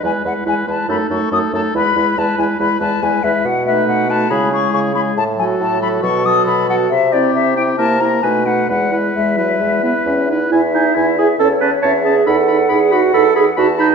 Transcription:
<<
  \new Staff \with { instrumentName = "Flute" } { \time 4/4 \key e \major \tempo 4 = 138 gis''8 fis''8 gis''8 a''8 b''8 cis'''8 dis'''8 a''8 | b''4 a''8 gis''8 b''8 a''8 gis''8 e''8 | fis''8 e''8 fis''8 a''8 b''8 cis'''8 cis'''8 b''8 | a''8 gis''8 a''8 b''8 cis'''8 dis'''8 b''8 fis''8 |
e''8 d''8 e''8 g''8 a''8 bes''8 gis''8 fis''8 | fis''4 e''2~ e''8 r8 | e''2 cis''4 e''4 | fis''2. a''4 | }
  \new Staff \with { instrumentName = "Oboe" } { \time 4/4 \key e \major b'8 b'8 b'8 b'8 a'8 a'8 a'8 a'8 | b'8 b'8 b'8 b'8 b'8 b'8 b'8 b'8 | r8 b'4 b'8 gis'8 gis'4 gis'8 | r8 a'4 a'8 a'8 a'4 a'8 |
r8 g'4 g'8 bes'8 bes'8 b'8 b'8 | b'8 b'4 b'4 b'4 b'8 | gis''8 gis''8 gis''8 gis''8 a''8 a''8 a''8 a''8 | b''8 b''8 b''8 b''8 b''8 b''8 b''8 b''8 | }
  \new Staff \with { instrumentName = "Clarinet" } { \time 4/4 \key e \major e'8 e'8 e'8 e'8 dis'8 dis'8 dis'8 dis'8 | e'8 e'8 e'8 e'8 e'8 e'8 e'8 e'8 | r8 dis'4 dis'8 e'8 e'4 e'8 | r8 fis'4 fis'8 fis'8 fis'4 fis'8 |
r8 e'4 e'8 e'8 e'8 dis'8 dis'8 | e'8 e'4 e'4 e'4 e'8 | e'8 dis'8 e'8 gis'8 a'8 b'8 cis''8 gis'8 | a'4 gis'8 fis'8 a'8 gis'8 fis'8 dis'8 | }
  \new Staff \with { instrumentName = "French horn" } { \time 4/4 \key e \major gis8 gis8 gis8 gis8 a8 a8 a8 a8 | gis8 gis8 gis8 gis8 gis8 gis8 gis8 gis8 | r8 a4 a8 gis8 gis4 gis8 | r8 fis4 fis8 fis8 fis4 fis8 |
r8 c'4 c'8 bes8 bes8 a8 a8 | gis8 gis8 gis8 fis8 gis8 b8 cis'8 dis'8 | e'8 e'8 e'8 e'8 cis'8 cis'8 cis'8 cis'8 | dis'8 dis'8 dis'8 dis'8 dis'8 dis'8 dis'8 dis'8 | }
  \new Staff \with { instrumentName = "Bassoon" } { \clef bass \time 4/4 \key e \major e,8 e,8 e,8 e,8 fis,8 fis,8 fis,8 fis,8 | e,8 e,8 e,8 e,8 e,8 e,8 e,8 e,8 | b,4 b,4 cis4 cis4 | a,4 a,4 b,4 b,4 |
c4 c4 c4 b,4 | e,4 e,4 e,4 e,4 | e,4 e,4 e,4 e,4 | e,4 e,4 e,4 e,4 | }
>>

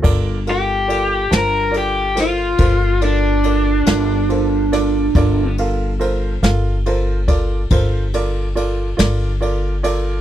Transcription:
<<
  \new Staff \with { instrumentName = "Grand piano" } { \time 12/8 \key g \minor \tempo 4. = 47 <f' a' bes' d''>8 <f' a' bes' f''>8 <f' a' bes' d''>8 <f' bes' c'' a''>8 <f' a' bes' d''>8 <f' a' bes' c''>8 <f' a' bes' c''>8 <f' a' bes' d''>8 <f' a' bes' d''>8 <f' a' bes' d''>8 <f' a' bes' c''>8 <f' a' bes' d''>8 | <f' a' bes' d''>8 <f' a' bes' f''>8 <f' a' bes' c''>8 <f' a' bes' f''>8 <f' a' bes' c''>8 <f' a' bes' d''>8 <f' a' bes' c''>8 <f' a' bes' d''>8 <f' a' bes' d''>8 <f' a' bes' d''>8 <f' a' bes' d''>8 <f' a' bes' d''>8 | }
  \new Staff \with { instrumentName = "Overdriven electric guitar" } { \time 12/8 \key g \minor r8 g'4 bes'8 g'8 f'4 d'2~ d'8~ | d'8 r1 r4. | }
  \new Staff \with { instrumentName = "Upright bass" } { \clef bass \time 12/8 \key g \minor g,,4. g,,4. g,,4. g,,4. | g,,4. g,,4. g,,4. g,,4. | }
  \new DrumStaff \with { instrumentName = "Drums" } \drummode { \time 12/8 <cymc bd>8 cymr8 cymr8 <cymr sn>8 cymr8 <cymr sn>8 <bd cymr>8 cymr8 cymr8 <cymr sn>8 cymr8 <cymr sn>8 | <bd cymr>8 cymr8 cymr8 <cymr sn>8 cymr8 <bd cymr>8 <bd cymr>8 cymr8 cymr8 <cymr sn>8 cymr8 cymr8 | }
>>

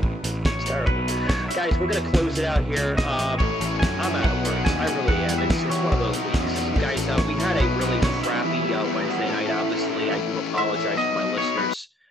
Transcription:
<<
  \new Staff \with { instrumentName = "Clean electric guitar" } { \time 4/4 \key b \mixolydian \tempo 4 = 143 r4 cis''4 b'4 cis''8 e''8~ | e''4. r4. dis''4 | cis''4 gis''4 fis''4 gis''4 | fis''8. e''8. cis''4 r4. |
r4 cis''4 b'4 cis''8 e''8~ | e''4. r2 r8 | r4 e''4 dis''4 cis''8 b'8 | }
  \new Staff \with { instrumentName = "Overdriven electric guitar" } { \time 4/4 \key b \mixolydian r1 | r1 | <e a cis' a'>8 <a cis' a'>8 <e a cis' a'>8 <a cis' a'>8 <fis b dis' fis'>8 <b dis' fis'>8 <fis b dis' fis'>4 | <e b e' g'>8 <b e' g'>8 <e b e' g'>8 <b e' g'>8 <fis b dis' fis'>8 <b dis' fis'>8 <fis b dis' fis'>4 |
<e a cis' a'>8 <a cis' a'>8 <e a cis' a'>8 <a cis' a'>8 <fis b dis'>8 <b dis'>8 <fis b dis'>4 | <g b e'>8 <b e'>8 <g b e'>8 <b e'>8 <cis' e' a'>8 <e' a'>8 <cis' e' a'>4 | <e a cis'>8 <e a cis'>8 <e a cis'>8 <e a cis'>8 <fis b dis'>8 <fis b dis'>8 <fis b dis'>8 <fis b dis'>8 | }
  \new Staff \with { instrumentName = "Overdriven electric guitar" } { \time 4/4 \key b \mixolydian r1 | r1 | a,4 cis'8 e'8 b,8 dis'8 cis'8 dis'8 | e8 g8 b8 fis'8 b,8 dis'8 cis'8 dis'8 |
a,4 cis'8 e'8 b,8 dis'8 cis'8 dis'8 | e8 g8 b8 fis'8 a,8 e'8 cis'8 e'8 | r1 | }
  \new Staff \with { instrumentName = "Picked electric bass" } { \clef bass \time 4/4 \key b \mixolydian a,,16 r16 a,,8 a,,4 b,,4 b,,8 r8 | e,4 cis,4 b,,8 cis,8 b,,8 a,,8 | a,,16 r16 a,,8 fis,4 b,,4 dis,8 r8 | e,4 e4 b,,8 r8 e,4 |
a,,16 r16 a,,8 a,,4 b,,4 b,,8 r8 | r1 | r1 | }
  \new DrumStaff \with { instrumentName = "Drums" } \drummode { \time 4/4 bd8 hh8 <bd sn>8 hh8 bd8 hh8 <bd sn>8 hh8 | bd8 hh8 <bd sn>8 hh8 bd8 hh8 <bd sn>8 hh8 | bd8 hh8 <bd sn>8 hh8 bd8 hh8 <bd sn>8 hh8 | bd8 hh8 <bd sn>8 hh8 bd8 hh8 <bd sn>8 <hh sn>8 |
bd8 hh8 <bd sn>8 hh8 bd8 hh8 <bd sn>8 hh8 | r4 r4 r4 r4 | r4 r4 r4 r4 | }
>>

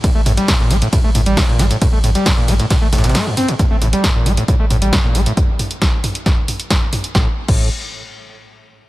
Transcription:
<<
  \new Staff \with { instrumentName = "Acid bass" } { \clef bass \time 4/4 \key a \phrygian \tempo 4 = 135 a,16 a16 a,16 g16 a,16 bes,16 a16 a,16 a,16 a16 a,16 g16 a,16 bes,16 a16 a,16 | a,16 a16 a,16 g16 a,16 bes,16 a16 a,16 a,16 a16 a,16 c16 a16 g,16 c'16 a,16 | a,16 a16 a,16 g16 a,16 bes,16 a16 a,16 a,16 a16 a,16 g16 a,16 bes,16 a16 a,16 | r1 |
a,16 r8 a,8 r2 r8. | }
  \new Staff \with { instrumentName = "Sub bass" } { \clef bass \time 4/4 \key a \phrygian r16 a,,16 a,,16 r8 a,,16 a,,16 r8 a,,16 a,,16 a,,16 r16 a,,16 a,,16 r16 | r16 a,,16 a,,16 r8 a,,16 a,,16 r8 a,,16 a,,16 a,,16 r4 | r16 a,,16 a,,16 r8 a,,16 a,,16 r8 a,,16 a,,16 a,,16 r16 a,,16 a,,16 r16 | r1 |
a,,16 r8 a,,8 r2 r8. | }
  \new DrumStaff \with { instrumentName = "Drums" } \drummode { \time 4/4 <hh bd cymr toml>8 <hh hho sn toml>16 <hh sn>16 <hh bd cymr sn toml>8 <hh hho toml>16 hh16 <hh bd cymr toml>8 <hh hho toml>16 hh16 <hh bd cymr sn toml>16 sn16 <hh hho sn toml>16 hh16 | <hh bd cymr toml>8 <hh hho toml>16 <hh sn>16 <hh bd cymr sn toml>16 sn16 <hh hho toml>16 <hh sn>16 <hh bd cymr sn toml>8 <hh hho sn toml>32 <hh sn>32 <hh sn>32 <hh sn>32 <hh cymr sn toml>16 sn16 <hh hho toml>16 hh16 | <hh bd toml>8 <hh hho sn toml>16 <hh sn>16 <hh bd sn toml>8 <hh hho toml>16 hh16 <hh bd toml>8 <hh hho toml>16 hh16 <hh bd sn toml>16 sn16 <hh hho toml>16 hh16 | <hh bd toml>8 <hho toml>16 hh16 <hh bd sn toml>8 <hho toml>16 hh16 <hh bd sn toml>8 <hho toml>16 hh16 <hh bd sn toml>8 <hho toml>16 hh16 |
<bd sn>8. <cymc bd>16 r4 r4 r4 | }
>>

